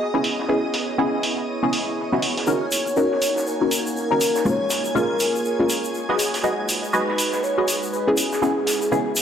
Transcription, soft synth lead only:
2.47 3.48 C#5 loud
3.46 3.95 A#4 loud
3.96 4.47 A#4 medium
4.46 4.95 C#5 loud
4.95 5.41 A#4 medium
5.45 6.15 A#4 medium
6.94 7.45 B4 loud
7.43 7.92 C#5 loud
7.93 8.16 B4 loud
8.18 9.21 G#4 loud

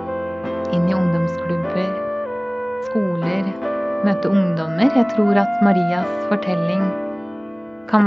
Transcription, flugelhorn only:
0.08 0.43 C5 medium
0.46 1.66 C5 loud
1.65 2.28 D5 loud
2.27 2.86 B4 medium
2.84 3.37 C5 medium
3.65 4.59 D5 loud
4.57 4.67 D#5 medium
4.66 5.26 E5 loud
5.24 6.06 F5 loud
6.04 6.42 D5 loud
6.45 7.18 D5 loud

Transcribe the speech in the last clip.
inn i ungdomsklubber, skoler, møte ungdommer. Jeg tror at Marias fortelling kan